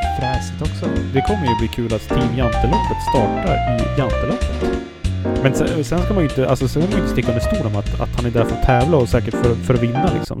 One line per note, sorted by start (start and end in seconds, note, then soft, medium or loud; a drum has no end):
0.02 0.33 D#2 medium
0.02 0.22 G5 medium
0.02 kick soft
0.02 hi-hat pedal medium
0.02 ride medium
0.21 0.34 G#5 medium
0.21 ride soft
0.33 0.64 F2 medium
0.33 kick soft
0.33 ride medium
0.65 0.95 G2 medium
0.65 kick soft
0.65 hi-hat pedal medium
0.65 ride medium
0.84 0.96 F3 medium
0.84 0.96 G#3 medium
0.84 0.96 A#3 medium
0.84 0.96 C#4 medium
0.84 ride soft
0.96 1.26 F#2 medium
0.96 kick soft
0.96 ride medium
1.16 1.28 F#5 medium
1.27 1.58 F2 medium
1.27 1.47 G#5 medium
1.27 kick soft
1.27 hi-hat pedal medium
1.27 ride medium
1.46 1.55 A#5 loud
1.46 ride soft
1.59 1.77 D#2 medium
1.59 kick soft
1.59 ride medium
1.77 muted upright bass stroke soft
1.90 2.21 C#2 medium
1.90 kick soft
1.90 hi-hat pedal soft
1.90 ride medium
2.09 2.21 D#3 medium
2.09 2.21 G3 medium
2.09 2.21 A#3 medium
2.09 2.21 D4 medium
2.09 ride soft
2.21 2.52 C2 medium
2.21 kick soft
2.21 snare soft
2.21 ride medium
2.41 2.54 D5 medium
2.41 kick medium
2.52 2.83 A#1 medium
2.52 2.73 G5 medium
2.52 kick soft
2.52 hi-hat pedal soft
2.52 ride medium
2.72 2.85 A#5 loud
2.72 snare soft
2.72 ride soft
2.84 3.15 F1 medium
2.84 3.05 A5 medium
2.84 kick soft
2.84 ride medium
3.07 3.18 A#5 loud
3.15 3.46 A1 medium
3.15 3.33 G3 medium
3.15 3.34 A3 medium
3.15 3.34 C4 medium
3.15 3.34 D#4 medium
3.15 kick soft
3.15 hi-hat pedal medium
3.15 ride medium
3.19 3.36 G5 medium
3.37 3.48 E5 medium
3.47 3.77 A#1 medium
3.47 3.67 F5 loud
3.47 kick soft
3.47 ride medium
3.67 3.79 D#5 medium
3.78 4.09 B1 medium
3.78 3.99 D5 medium
3.78 kick soft
3.78 hi-hat pedal medium
3.78 ride medium
3.97 4.10 C5 medium
3.97 ride soft
4.10 4.28 C2 medium
4.10 4.70 D5 medium
4.10 kick soft
4.10 ride medium
4.29 muted upright bass stroke soft
4.29 snare soft
4.41 4.72 D2 medium
4.41 kick soft
4.41 hi-hat pedal medium
4.41 ride medium
4.52 snare soft
4.61 4.72 F#3 medium
4.61 4.72 A#3 medium
4.61 4.72 C#4 medium
4.61 4.73 F4 medium
4.61 snare soft
4.61 ride soft
4.73 5.03 D#2 medium
4.73 kick soft
4.73 ride medium
5.04 5.35 F#2 medium
5.04 kick soft
5.04 hi-hat pedal medium
5.04 ride medium
5.24 5.53 F#3 medium
5.24 5.53 A#3 medium
5.24 5.53 C4 medium
5.24 5.54 D#4 medium
5.35 5.66 G#2 medium
5.35 kick soft
5.35 ride medium
5.55 5.66 F#3 medium
5.55 5.66 A#3 medium
5.55 5.66 C4 medium
5.55 5.66 D#4 medium
5.67 5.97 A#2 medium
5.67 kick soft
5.67 hi-hat pedal medium
5.67 ride medium
5.86 ride soft
5.97 6.29 A#1 medium
5.97 6.17 D5 medium
5.97 kick soft
5.97 ride medium
6.19 6.30 D5 medium
6.29 6.60 C2 medium
6.29 kick soft
6.29 hi-hat pedal medium
6.29 ride medium
6.48 ride soft
6.60 6.91 A#1 medium
6.60 kick soft
6.60 ride medium
6.80 snare soft
6.91 7.23 G1 medium
6.91 7.10 G3 medium
6.91 7.09 A3 medium
6.91 7.10 C4 medium
6.91 7.10 D4 medium
6.91 kick soft
6.91 hi-hat pedal medium
6.91 ride medium
7.11 ride soft
7.22 7.54 F1 medium
7.22 7.43 D#5 medium
7.22 kick soft
7.22 snare soft
7.22 ride medium
7.42 7.56 D#5 medium
7.42 kick medium
7.42 ride soft
7.54 7.85 G#1 medium
7.54 kick soft
7.54 hi-hat pedal medium
7.54 ride medium
7.74 ride soft
7.86 8.17 A#1 medium
7.86 kick soft
7.86 ride medium
8.18 8.49 D2 medium
8.18 kick soft
8.18 hi-hat pedal medium
8.18 ride medium
8.37 8.48 F3 medium
8.37 8.49 G3 medium
8.37 8.49 A#3 medium
8.37 8.49 D4 medium
8.37 ride soft
8.49 8.80 D#2 medium
8.49 8.70 F5 medium
8.49 kick soft
8.49 ride medium
8.69 8.81 G5 medium
8.80 9.11 F2 medium
8.80 kick soft
8.80 hi-hat pedal medium
8.80 ride medium
9.00 ride soft
9.12 9.30 G2 medium
9.12 kick soft
9.12 ride medium
9.31 9.43 F3 medium
9.31 9.43 G3 medium
9.31 9.44 A#3 medium
9.31 9.43 D4 medium
9.31 muted upright bass stroke soft
9.31 ride soft
9.44 9.74 F2 medium
9.44 kick soft
9.44 hi-hat pedal medium
9.44 ride medium
9.63 ride soft
9.76 10.06 C3 medium
9.76 9.95 D5 medium
9.76 kick soft
9.76 ride medium
9.95 10.25 D#3 medium
9.95 10.25 F3 medium
9.95 10.25 A#3 medium
9.95 10.25 D4 medium
9.95 10.02 G5 medium
10.07 10.25 G2 medium
10.07 kick soft
10.07 hi-hat pedal soft
10.07 ride medium